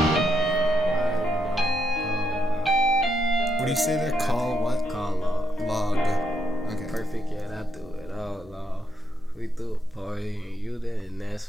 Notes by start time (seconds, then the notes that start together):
Already playing: D#3 A#3 D#4 G4
0.00 G3 A#3
0.16 F2 D#5
0.53 G#3
0.88 C4
1.24 F4
1.58 C4 G#5
1.96 D#3
2.32 G#3
2.67 C4 G5
3.03 A#2 F5
3.40 G#3
3.77 D#4
4.13 F4
4.49 D#4
4.85 D#3
5.21 G#3
5.58 D#4
5.93 F2 C3 D#3 G#3 C4
5.97 F4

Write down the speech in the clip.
I feel. Like uh, why are you not on my call? Uh, what do you say there? Yeah, Call what? call log. Log. Okay. Perfect. Yeah, I threw it all off. We threw a party and you didn't ask